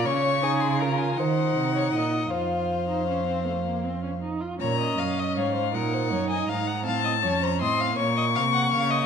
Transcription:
X:1
M:6/8
L:1/16
Q:3/8=53
K:Bbm
V:1 name="Violin"
d'3 c' b a g6 | f8- f2 z2 | b2 e2 f2 g3 a b2 | =a3 b c'2 d'6 |]
V:2 name="Violin"
d2 A2 B2 c3 d e2 | c8- c2 z2 | d e f e d c B c d e f g | f e d c e f d e f g f e |]
V:3 name="Viola"
D2 E2 F2 E6 | F3 E D C =A, B, C D E F | D6 E6 | C2 D2 C2 B,6 |]
V:4 name="Cello" clef=bass
D,6 E,2 C,2 B,,2 | F,,8- F,,2 z2 | B,,2 G,,2 A,,2 B,,2 G,,2 A,,2 | =A,,2 F,,2 A,,2 B,,2 C,2 D,2 |]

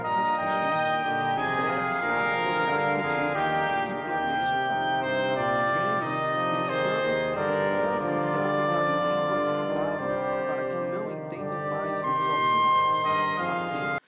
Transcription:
X:1
M:3/4
L:1/8
Q:1/4=90
K:Eb
V:1 name="Trumpet"
b g g2 a f- | f2 f2 g2 | g3 c d2 | e2 c2 d2 |
[K:Cm] d6 | c3 z d2 | c'3 e f2 |]
V:2 name="Trumpet"
e3 G A2 | B3 A G2 | G2 E2 F2 | E2 A2 B2 |
[K:Cm] F2 F4 | G3 z G2 | G2 c B A2 |]
V:3 name="Trombone" clef=bass
B,,2 E, D, C,2 | B,, F, D, D, E, B,, | E, C,4- C, | E, F, E, E, D, B,, |
[K:Cm] F, G, F, D, D, E, | G, z F, E, D, E, | E,4 F, D, |]
V:4 name="Bass trombone" clef=bass
G,, G,, B,, B,, F,, F,, | D,, D,, G,, F,, E,, D,, | E,,2 F,, G,, B,, F,, | C,3 E,, G,,2 |
[K:Cm] D,3 F,, G,,2 | C,3 z G,,2 | C, B,, A,, G,, F,, C, |]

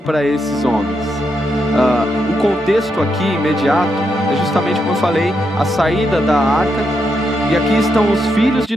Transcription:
X:1
M:4/4
L:1/8
Q:1/4=83
K:Ddor
V:1 name="Violin section"
[Af]8 | [Bg]8 | [Af]8 |]
V:2 name="Viola section"
[A,D]8- | [A,D]8 | [A,D]8 |]
V:3 name="Harp"
(3D, A, F (3A, A A, (3D A, F (3A, A A, | (3G,, A, G (3A, B A, (3D, A, G (3A, B A, | (3D, A, F (3A, A A, (3D A, F (3A, A A, |]
V:4 name="Cello section" clef=bass
D,,8 | G,,8 | D,,8 |]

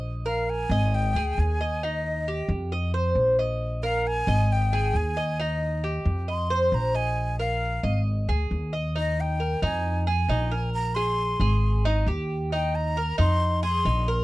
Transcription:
X:1
M:4/4
L:1/8
Q:1/4=135
K:Eb
V:1 name="Flute"
z f a2 g2 a2 | e3 z4 z | z f a2 g2 a2 | e3 z c'2 b a- |
a f3 z4 | e g2 a2 a3 | b c'4 z3 | g b2 c'2 c'3 |]
V:2 name="Cuban tres"
e B2 e2 A2 e | E2 G2 e c2 e- | e B2 e2 A2 e | E2 G2 e c2 e- |
e B2 e2 A2 e | E2 B E2 A E B- | B A2 A2 E G2 | E2 B E2 A E B |]
V:3 name="Upright bass" clef=bass
B,,,3 A,,,2 D,, E,,2- | E,,3 F,,3 B,,,2- | B,,,3 A,,,3 E,,2- | E,,3 F,,3 B,,,2- |
B,,,3 A,,,2 D,, E,,2- | E,,3 F,,3 B,,,2- | B,,,3 A,,,3 E,,2- | E,,3 F,,3 B,,,2 |]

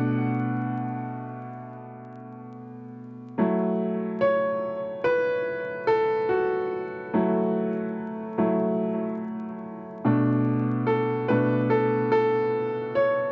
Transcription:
X:1
M:4/4
L:1/8
Q:"Swing 16ths" 1/4=72
K:Bm
V:1 name="Upright piano"
f2 z6 | z2 c2 B2 A F- | F3 z4 z | z2 A B A A2 c |]
V:2 name="Upright piano"
[B,,A,D]6- [B,,A,D] z | [F,A,E] z6 z | z [F,A,E] z2 [F,A,E] z3 | [B,,A,D]3 [B,,A,D] z4 |]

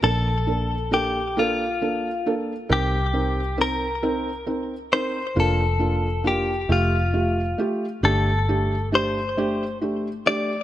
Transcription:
X:1
M:6/8
L:1/8
Q:3/8=45
K:Bb
V:1 name="Clean electric guitar"
A2 G F2 z | G2 B2 z c | A2 G F2 z | A2 c2 z d |]
V:2 name="Felt piano"
[B,DA] [B,DA] [B,DA] [B,DA] [B,DA] [B,DA] | [CEB] [CEB] [CEB] [CEB] [CEB] [CEB] | [B,DF] [B,DF] [B,DF] [A,FG] [A,FG] [A,FG] | [A,DG] [A,DG] [A,DG] [A,DG] [A,DG] [A,DG] |]
V:3 name="Fingered electric bass" clef=bass
B,,,6 | C,,6 | F,,,3 F,,,2 z | G,,,6 |]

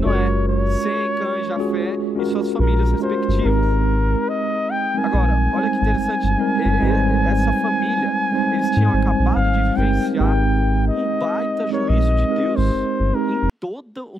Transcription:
X:1
M:4/4
L:1/16
Q:"Swing 16ths" 1/4=71
K:Ab
V:1 name="Flugelhorn"
d2 d8 z2 B2 c2 | B4 e2 g a8- a- | a12 f2 g2 | g3 e4 d e3 c3 B2 |]
V:2 name="Tine electric piano"
[A,DF_G=AB]6 z [_A,DFG_A]3 [A,DFGB]3 z [A,DFGB]2 | [A,CEGB]6 z [G,A,CEB]3 [G,A,CEc]3 z [G,A,CEB]2 | [G,A,CE_c=c]6 z [G,A,CEc]3 [G,A,CEc]3 z [A,CEGB]2 | [A,B,CEGB]6 z [A,CEGB]3 [A,CEGB]3 z [A,CEGB]2 |]
V:3 name="Analog synth bass" clef=bass
_G,,,4 z8 B,,,2 z =G,,, | A,,,4 z4 B,,,2 z A,,, G,,, G,,, z G,,, | A,,,4 z4 z A,, A,,, B,,, A,,,2 G,,, z | A,,,4 z4 B,,,2 z A,,, G,,, G,,, z F,,, |]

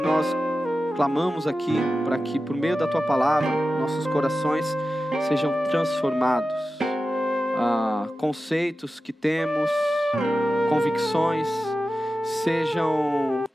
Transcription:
X:1
M:4/4
L:1/8
Q:"Swing" 1/4=71
K:Bb
V:1 name="Flugelhorn"
c B _A F2 z d2 | B c3 d2 e z | c3 z3 d2 | B2 A G A B A G |]
V:2 name="Hollow-body jazz guitar"
[F,CE_A]4 [B,,_A,_CD]4 | [E,CGB]4 [CGB]4 | [_A,C_GB]8 | [B,,G,CD]8 |]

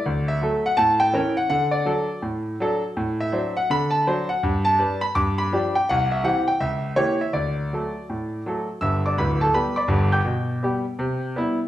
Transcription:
X:1
M:4/4
L:1/8
Q:"Swing" 1/4=165
K:D
V:1 name="Grand piano"
d e2 f a g2 f | f d3 z4 | [K:G] z e2 f b a2 f | z a2 b d' b2 g |
f e f g e2 ^c e | d6- d z | [ee'] [dd'] [Bb] [Aa] [Bb] [dbd']2 [gd'g']- | [gd'g']8 |]
V:2 name="Grand piano" clef=bass
D,,2 [F,A,A]2 A,,2 [E,C_B]2 | D,2 [F,DA]2 A,,2 [F,DA]2 | [K:G] A,,2 [F,Dc]2 D,2 [F,Dc]2 | G,,2 [G,DB]2 G,,2 [=F,DG]2 |
C,,2 [E,CG]2 ^C,,2 [E,^A,G]2 | D,,2 [F,A,A]2 A,,2 [F,A,A]2 | [G,,,G,,]2 [D,,,D,,]2 [G,B,G]2 [G,,,G,,]2 | B,,2 [G,B,G]2 C,2 [G,B,E]2 |]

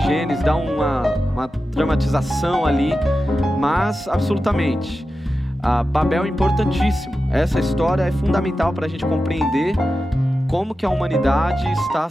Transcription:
X:1
M:4/4
L:1/8
Q:"Swing" 1/4=161
K:Bbm
V:1 name="Upright piano"
[fg] f e d c e z2 | z4 a g f e | d z a2 f3 z | z8 |
z2 a2 g3 z | z8 | z2 =a2 f3 z | z2 e c d f (3a c' b |]
V:2 name="Upright piano" clef=bass
[F,G,D]8 | z [A,CD]4- [A,CD] [D,A,C] z | z [D,A,C]3 z2 [D,A,C] z | [E,=A,C] z6 z |
[F,G,D]3 [F,G,D] z4 | [D,A,C]4 [F,G,D]4 | [E,=A,C] z3 [E,A,C] z3 | z3 [D,A,C] z4 |]
V:3 name="Upright bass" clef=bass
B,,,2 (3D,, B,,, G,,, A,,,2 G,,, z | B,,,2 C,,2 D,, z (3E,, D,, B,,, | D,,2 F,, z A,, z G,,2 | F,,2 E,,2 C,,2 D,,2 |
E,,2 C,,2 D,, z C,,2 | B,,,2 D,,2 E,, z G,,2 | F,,2 E,,2 F,,2 C,2 | F,,2 C,,2 D,,2 A,,, z |]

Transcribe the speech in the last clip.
Gênesis, dar uma, uma dramatização ali, mas absolutamente. Uh, Babel é importantíssimo. Essa história é fundamental para a gente compreender como que a humanidade está